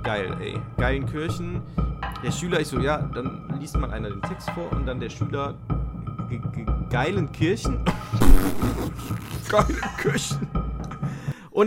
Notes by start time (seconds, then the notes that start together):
0.06 taiko rim, taiko high
0.18 taiko high, high woodblock
0.30 taiko low-mid, taiko high, high woodblock
0.42 taiko high
0.54 taiko low-mid, taiko high, high woodblock
0.66 taiko high
0.79 taiko, taiko low-mid, taiko high, high woodblock
0.91 taiko high
1.04 taiko low-mid, taiko high
1.16 taiko high, high woodblock
1.29 taiko low-mid, taiko high, high woodblock
1.42 taiko high
1.54 taiko low-mid, taiko high
1.66 taiko high
1.78 taiko, taiko mid, taiko high, high woodblock
1.91 taiko high
2.03 taiko rim, taiko high
2.15 taiko high, high woodblock
2.27 taiko mid, taiko high, high woodblock
2.42 taiko high
2.51 taiko mid, taiko high, high woodblock
2.66 taiko high
2.76 taiko, taiko mid, taiko high, high woodblock
2.89 taiko high
3.01 taiko mid, taiko high
3.13 taiko high, high woodblock
3.25 taiko mid, taiko high, high woodblock
3.38 taiko high
3.50 taiko mid, taiko high
3.63 taiko high
3.74 taiko, taiko low-mid, taiko high, high woodblock
3.87 taiko high
3.99 taiko low-mid, taiko high
4.11 taiko high, high woodblock
4.24 taiko rim, taiko high, high woodblock
4.36 taiko high
4.48 taiko rim, taiko high, high woodblock
4.60 taiko high
4.72 taiko, taiko low-mid, taiko high, high woodblock
4.85 taiko high
4.97 taiko low-mid, taiko high
5.09 taiko low-mid, taiko high
5.21 taiko low-mid, taiko high, high woodblock
5.34 taiko high
5.46 taiko low-mid, taiko high
5.58 taiko high
5.70 taiko, taiko low-mid, taiko mid, taiko high, high woodblock
5.83 taiko high
5.94 taiko high
6.06 taiko low-mid, taiko mid, taiko high, high woodblock
6.18 taiko low-mid, taiko mid, taiko high, high woodblock
6.31 taiko low-mid, taiko mid, taiko high
6.43 taiko low-mid, taiko mid, taiko high, high woodblock
6.55 taiko low-mid, taiko mid, taiko high
6.67 taiko, taiko low-mid, taiko mid, taiko high, high woodblock
6.81 taiko high
6.91 taiko low-mid, taiko mid, taiko high
7.04 taiko high, high woodblock
7.15 taiko low-mid, taiko mid, taiko high, high woodblock
7.30 taiko high
7.40 taiko low-mid, taiko mid, taiko high
7.54 taiko high
7.65 taiko, taiko low-mid, taiko high, high woodblock
7.78 taiko high
7.89 taiko rim, taiko high
8.01 taiko high, high woodblock
8.13 taiko low-mid, taiko high, high woodblock
8.27 taiko high
8.37 taiko low-mid, taiko high, high woodblock
8.51 taiko high
8.62 taiko, taiko low-mid, taiko high, high woodblock
8.74 taiko high
8.86 taiko low-mid, taiko high
8.98 taiko high, high woodblock
9.09 taiko low-mid, taiko high, high woodblock
9.22 taiko high
9.34 taiko low-mid, taiko high
9.46 taiko high
9.58 taiko, taiko mid, taiko high, high woodblock
9.70 taiko high
9.82 taiko rim, taiko high
9.94 taiko high, high woodblock
10.06 taiko mid, taiko high, high woodblock
10.18 taiko high
10.30 taiko mid, taiko high, high woodblock
10.43 taiko high
10.55 taiko, taiko mid, taiko high, high woodblock
10.67 taiko high
10.80 taiko mid, taiko high
10.91 taiko high, high woodblock
11.02 taiko mid, taiko high, high woodblock
11.16 taiko high
11.27 taiko mid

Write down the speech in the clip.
geil, ey. Geilen Kirchen. Der Schüler, ich so, ja, dann liest mal einer den Text vor und dann der Schüler, geilen Kirchen. geilen Kirchen. Und